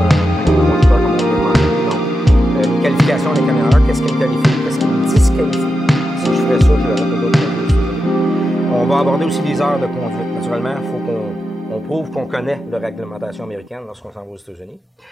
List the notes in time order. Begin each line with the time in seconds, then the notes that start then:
Already playing: F2 F3 G#3 C4 D#4 G#4 F5 G5 D#6
0.11 snare, closed hi-hat
0.45 D#2 F3 A#3 D4 D#4 F4 G4 F5 D6, closed hi-hat
0.82 kick, closed hi-hat
1.19 A#4, closed hi-hat
1.38 muted fingered electric bass stroke
1.54 D#2, snare, closed hi-hat
1.91 closed hi-hat
2.25 F3 A#3 C4 D4 G#4 A#4 G#5 C6, kick, closed hi-hat
2.63 closed hi-hat
3.00 snare, closed hi-hat
3.34 D#3 A#3 C4 D4 G4 D6, closed hi-hat
3.72 kick, closed hi-hat
4.08 closed hi-hat
4.45 snare, closed hi-hat
4.78 F3 G#3 C4 D#4 G4 F5 G5 D#6, closed hi-hat
5.16 kick, closed hi-hat
5.53 closed hi-hat
5.89 snare, closed hi-hat
6.23 F3 A#3 D4 D#4 G4 D6, closed hi-hat
6.61 kick, closed hi-hat
6.97 closed hi-hat
7.34 snare, closed hi-hat
7.69 kick, closed hi-hat
8.03 F3 G#3 C4 D#4 G5
8.08 G4